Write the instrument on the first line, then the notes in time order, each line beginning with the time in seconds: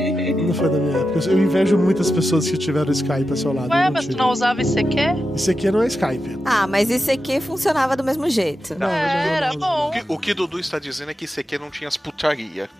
felt piano
Already playing: F#2 D#5
0.26 A3
0.59 F#3 C#5
0.94 A3 B4
1.28 C#4 A4
1.65 A3 G#4
2.05 F#2 F#4
2.46 F#3
2.87 C#3
3.28 A3
3.71 C#4
4.15 A3
4.58 C#2
4.63 G#2
4.67 E3
4.72 G#3
4.76 C#4
4.81 D#4